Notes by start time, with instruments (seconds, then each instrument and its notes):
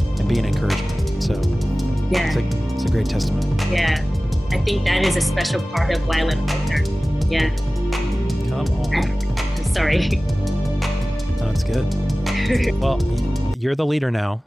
Already playing: string section G3 A#3 D4 C5
0.00 detuned saw bass G1
0.17 closed hi-hat
0.26 mid tom
0.35 closed hi-hat
0.53 closed hi-hat, mid tom
0.71 clap, closed hi-hat
0.79 string section A#4
0.89 detuned saw bass F1, closed hi-hat, mid tom
0.98 vibraphone G4, kick, open hi-hat
1.07 detuned saw bass G1, closed hi-hat
1.25 vibraphone F4, kick, mid tom
1.35 vibraphone F4, open hi-hat
1.43 kick, closed hi-hat
1.53 mid tom
1.61 detuned saw bass G1, vibraphone C4, closed hi-hat
1.71 vibraphone C4
1.79 closed hi-hat
1.89 mid tom
1.97 open hi-hat
2.16 clap, open hi-hat
2.25 mid tom
2.33 detuned saw bass A#1, open hi-hat
2.51 closed hi-hat, mid tom
2.61 vibraphone C4
2.69 detuned saw bass C2, open hi-hat
2.87 detuned saw bass G1, kick, closed hi-hat
2.92 mid tom
3.06 closed hi-hat
3.24 closed hi-hat, mid tom
3.42 closed hi-hat
3.51 mid tom
3.60 clap, closed hi-hat
3.69 string section C5
3.78 detuned saw bass F1, closed hi-hat
3.87 kick, mid tom, open hi-hat
3.96 detuned saw bass G1, closed hi-hat
4.14 kick, open hi-hat
4.24 mid tom
4.32 kick, closed hi-hat
4.50 detuned saw bass G1, closed hi-hat, mid tom
4.60 kick
4.68 closed hi-hat
4.87 mid tom, open hi-hat
5.05 clap, open hi-hat
5.23 detuned saw bass G1, mid tom, open hi-hat
5.41 closed hi-hat
5.50 mid tom
5.59 open hi-hat
5.77 detuned saw bass G1, kick, closed hi-hat
5.95 closed hi-hat
6.04 mid tom
6.13 closed hi-hat
6.31 closed hi-hat, mid tom
6.49 clap, closed hi-hat
6.58 string section A#4
6.67 detuned saw bass F1, closed hi-hat, mid tom
6.76 vibraphone G4, kick, open hi-hat
6.85 detuned saw bass G1, closed hi-hat
7.03 kick, mid tom, open hi-hat
7.21 kick, closed hi-hat
7.39 detuned saw bass G1, closed hi-hat, mid tom
7.58 closed hi-hat
7.67 mid tom
7.75 vibraphone F4, open hi-hat
7.94 clap, open hi-hat
8.03 mid tom
8.12 detuned saw bass A#1, vibraphone G4, open hi-hat
8.30 closed hi-hat, mid tom
8.48 detuned saw bass C2, open hi-hat
8.66 detuned saw bass G1, kick, closed hi-hat, mid tom
8.84 closed hi-hat
9.02 closed hi-hat, mid tom
9.21 closed hi-hat
9.30 mid tom
9.38 clap, closed hi-hat
9.47 string section D5
9.56 detuned saw bass F1, closed hi-hat
9.66 kick, mid tom, open hi-hat
9.74 detuned saw bass G1, closed hi-hat
9.92 kick, open hi-hat
10.02 mid tom
10.11 kick, closed hi-hat
10.29 detuned saw bass G1, closed hi-hat, mid tom
10.47 closed hi-hat
10.65 mid tom, open hi-hat
10.83 clap, open hi-hat
11.01 detuned saw bass F1, mid tom, open hi-hat
11.19 closed hi-hat
11.29 mid tom
11.38 open hi-hat
11.55 detuned saw bass G1, kick, closed hi-hat
11.74 closed hi-hat
11.83 mid tom
11.91 closed hi-hat
12.10 closed hi-hat, mid tom
12.28 clap, closed hi-hat
12.37 string section A#4
12.46 detuned saw bass F1, closed hi-hat, mid tom
12.55 vibraphone G4, kick, open hi-hat
12.64 detuned saw bass G1, closed hi-hat
12.82 vibraphone F4, kick, mid tom, open hi-hat
12.91 vibraphone F4
13.00 kick, closed hi-hat
13.09 mid tom
13.18 detuned saw bass G1, vibraphone C4, closed hi-hat
13.27 vibraphone C4
13.36 closed hi-hat
13.46 mid tom